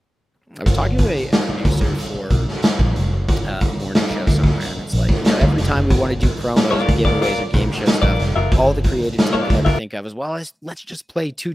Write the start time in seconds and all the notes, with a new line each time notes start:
0.66 G1, kick, closed hi-hat
0.98 kick, closed hi-hat
1.17 closed hi-hat
1.32 snare, closed hi-hat
1.49 muted fingered electric bass stroke
1.65 D2, kick, closed hi-hat
1.81 kick, snare, closed hi-hat
1.98 closed hi-hat
2.15 muted fingered electric bass stroke
2.30 B1, kick, closed hi-hat
2.48 snare
2.62 snare, closed hi-hat
2.79 A#1, kick
2.96 F1, closed hi-hat
3.13 F#1
3.28 G1, kick, closed hi-hat
3.61 kick, closed hi-hat
3.79 closed hi-hat
3.95 snare, closed hi-hat
4.11 muted fingered electric bass stroke
4.27 D2, kick, closed hi-hat
4.44 kick, snare
4.60 closed hi-hat
4.77 muted fingered electric bass stroke
4.92 A#1, closed hi-hat
5.09 kick, snare
5.25 snare, closed hi-hat
5.41 D2, kick
5.58 F1, snare, closed hi-hat
5.75 F#1
5.90 G1, kick, closed hi-hat
6.22 kick, closed hi-hat
6.41 closed hi-hat
6.56 snare, closed hi-hat
6.71 B3 F4 A#4 D5, muted fingered electric bass stroke
6.88 D2, kick, closed hi-hat
7.05 B3 F4 A#4 D5, kick, snare
7.21 B3 F4 A#4 D5, closed hi-hat
7.38 muted fingered electric bass stroke
7.53 B1, kick, closed hi-hat
7.72 snare
7.86 snare, closed hi-hat
8.02 A#1 B3 F4 A#4 D5, kick
8.19 F1, snare, closed hi-hat
8.36 F#1 B3 F4 A#4 E5
8.52 G1, kick, closed hi-hat
8.84 kick, closed hi-hat
9.02 closed hi-hat
9.18 snare, closed hi-hat
9.33 B3 F4 A#4 D5, muted fingered electric bass stroke
9.50 D2, kick, closed hi-hat
9.65 B3 F4 A#4 E5, kick, snare, closed hi-hat